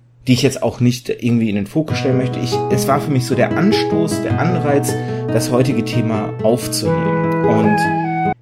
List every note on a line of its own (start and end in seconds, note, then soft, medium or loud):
1.90 4.26 B2 soft
2.12 2.43 G#3 soft
2.32 2.64 E4 soft
2.52 2.84 G#4 soft
2.71 3.03 G#3 soft
2.91 3.50 E4 soft
3.32 3.64 G#3 soft
3.51 3.83 E4 soft
3.72 4.03 G#4 soft
3.91 4.22 G#3 soft
4.11 4.30 E4 soft
4.30 6.79 B2 medium
4.49 4.80 A3 soft
4.68 4.99 D#4 soft
4.89 5.20 A4 soft
5.08 5.40 A3 soft
5.28 5.91 D#4 soft
5.70 6.06 A3 soft
5.93 6.29 D#4 soft
6.14 6.52 A4 soft
6.39 6.75 A3 soft
6.62 6.83 D#4 soft
6.83 8.33 E3 soft
6.83 7.65 B4 medium
7.05 7.37 G#3 soft
7.23 7.56 E4 soft
7.44 7.76 G#4 soft
7.64 7.95 G#3 soft
7.64 8.05 G#5 medium
7.85 8.33 E4 soft
8.04 8.33 F#5 medium
8.25 8.33 G#3 soft